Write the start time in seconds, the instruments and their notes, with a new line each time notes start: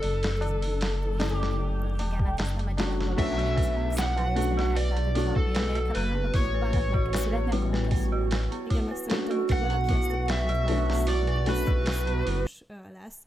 Already playing: electric slide guitar A4
0.02 detuned saw bass F#1, open hi-hat, tabla na
0.23 snare, open hi-hat
0.41 closed hi-hat, tabla na
0.62 open hi-hat, tabla na
0.81 snare, open hi-hat, tabla na
1.02 tabla na
1.19 felt piano A3 C#4 E4 A4, snare, open hi-hat, tabla na
1.37 electric slide guitar G4, tabla na
1.43 snare
1.59 tabla na
1.80 tabla na
1.99 detuned saw bass E1, open hi-hat, tabla na
2.19 kick, tabla na
2.38 detuned saw bass F#1, snare, open hi-hat, tabla na
2.59 closed hi-hat
2.77 felt piano A3 C#4 D4 F#4, snare, open hi-hat, tabla na
2.99 snare, tabla na
3.17 detuned saw bass B1, felt piano A3 C#4 D4 F#4, analog synth pad F#4, synth bell B4, electric slide guitar E5, kick, open hi-hat, crash
3.38 synth bell F#4, closed hi-hat
3.56 synth bell B4, kick, open hi-hat
3.77 synth bell B3
3.96 synth bell E4, electric slide guitar F#5, snare, open hi-hat
4.18 synth bell B4, closed hi-hat
4.35 felt piano A3 C#4 D4 F#4, synth bell B4, open hi-hat
4.57 synth bell F#4, snare
4.76 synth bell B4, electric slide guitar D5, open hi-hat
4.96 synth bell B3, closed hi-hat
5.15 felt piano A3 C#4 D4 F#4, synth bell E4, open hi-hat
5.35 detuned saw bass B1, electric slide guitar A4, synth bell B4, kick
5.54 synth bell B4, snare, open hi-hat
5.75 synth bell F#4, closed hi-hat
5.94 detuned saw bass F#1, synth bell B4, electric slide guitar B4, open hi-hat
6.15 synth bell B3
6.34 detuned saw bass A1, synth bell E4, electric slide guitar C#5, kick, open hi-hat
6.54 synth bell B4
6.73 synth bell B4, kick, open hi-hat
6.94 synth bell F#4, kick
7.13 synth bell B4, snare, open hi-hat
7.33 synth bell B3
7.52 felt piano G3 B3 C#4, synth bell E4, open hi-hat
7.73 synth bell B4, snare
7.91 synth bell B4, kick, open hi-hat
8.12 synth bell F#4
8.31 synth bell B4, snare, open hi-hat
8.52 synth bell B3, closed hi-hat
8.70 synth bell E4, kick, open hi-hat
8.91 synth bell B4
9.08 felt piano A3 C#4 D4, synth bell B4, snare, open hi-hat
9.13 felt piano F#4
9.30 synth bell F#4, closed hi-hat
9.49 detuned saw bass B1, synth bell B4, electric slide guitar F#5, kick, open hi-hat
9.70 synth bell B3, closed hi-hat
9.89 synth bell E4, kick, open hi-hat
10.10 synth bell B4
10.28 synth bell B4, electric slide guitar E5, snare, open hi-hat
10.49 synth bell F#4, closed hi-hat
10.68 felt piano A3 C#4 D4 F#4, synth bell B4, open hi-hat
10.88 synth bell B3, snare
11.07 synth bell E4, electric slide guitar D5, open hi-hat
11.27 synth bell B4, closed hi-hat
11.46 felt piano A3 C#4 D4 F#4, synth bell B4, electric slide guitar B4, open hi-hat
11.67 detuned saw bass B1, synth bell F#4, kick
11.86 synth bell B4, snare, open hi-hat
12.06 synth bell B3, closed hi-hat
12.25 detuned saw bass F#1, synth bell E4, open hi-hat